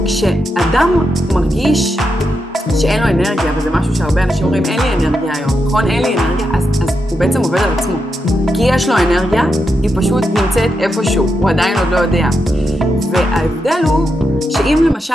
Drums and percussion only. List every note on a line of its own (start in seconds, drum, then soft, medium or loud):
0.11 shaker soft
0.46 shaker medium
0.60 kick loud
0.60 clap loud
0.60 shaker medium
0.80 low woodblock medium
0.80 shaker soft
1.16 shaker medium
1.30 kick loud
1.30 shaker medium
1.50 shaker soft
1.65 low woodblock medium
1.85 shaker medium
2.00 kick loud
2.00 clap medium
2.00 shaker soft
2.20 high bongo medium
2.20 shaker soft
2.55 low woodblock medium
2.55 shaker medium
2.70 kick loud
2.70 shaker medium
2.90 shaker soft
3.25 shaker medium
3.39 kick loud
3.39 clap loud
3.39 low woodblock medium
3.39 shaker medium
3.60 shaker soft
3.95 shaker medium
4.09 kick loud
4.09 shaker medium
4.30 low woodblock medium
4.30 shaker soft
4.65 high bongo soft
4.65 shaker medium
4.79 kick loud
4.79 clap medium
4.79 shaker medium
4.99 shaker soft
5.14 low woodblock medium
5.34 shaker medium
5.49 kick loud
5.49 shaker medium
5.69 shaker soft
6.04 clap soft
6.04 low woodblock medium
6.04 shaker medium
6.18 kick loud
6.18 clap medium
6.18 shaker medium
6.39 shaker soft
6.74 shaker medium
6.88 kick loud
6.88 low woodblock medium
6.88 shaker medium
7.09 shaker soft
7.44 shaker medium
7.58 kick loud
7.58 clap medium
7.58 shaker medium
7.78 high bongo medium
7.78 low woodblock medium
7.78 shaker soft
8.13 shaker medium
8.28 kick loud
8.28 shaker medium
8.48 low woodblock medium
8.48 shaker soft
8.83 shaker medium
8.98 kick loud
8.98 clap medium
8.98 shaker medium
9.18 shaker soft
9.33 low woodblock medium
9.53 shaker medium
9.67 kick loud
9.67 shaker soft
9.88 shaker soft
10.22 high bongo medium
10.22 low woodblock medium
10.22 shaker medium
10.37 kick loud
10.37 clap medium
10.37 shaker medium
10.58 shaker soft
10.93 shaker medium
11.07 kick loud
11.07 low woodblock medium
11.07 shaker medium
11.27 shaker soft
11.62 shaker medium
11.76 kick loud
11.76 clap medium
11.76 shaker soft
11.97 low woodblock medium
11.97 shaker soft
12.32 shaker medium
12.46 kick medium
12.46 shaker medium
12.67 shaker soft
12.81 low woodblock medium
13.02 shaker medium
13.16 kick loud
13.16 clap medium
13.16 shaker soft
13.36 high bongo medium
13.36 shaker soft
13.71 low woodblock medium
13.71 shaker medium
13.86 kick loud
13.86 shaker medium
14.06 shaker soft
14.41 shaker medium
14.56 kick loud
14.56 clap medium
14.56 low woodblock medium
14.56 shaker soft
14.76 shaker soft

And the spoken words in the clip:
כשאדם מרגיש שאין לו אנרגיה, וזה משהו שהרבה אנשים אומרים, אין לי אנרגיה היום, נכון? אין לי אנרגיה, אז, אז הוא בעצם עובד על עצמו. כי יש לו אנרגיה, היא פשוט נמצאת איפשהו, הוא עדיין עוד לא יודע. וההבדל הוא שאם למשל